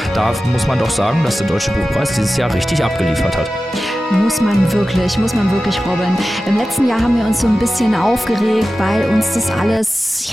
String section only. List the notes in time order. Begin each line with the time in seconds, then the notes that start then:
Already playing: F#5 D#6
0.04 A#4
2.52 B4 G#5 E6
4.98 C#5 B5
7.41 B4 F#5 D#6
8.64 G#4 A#5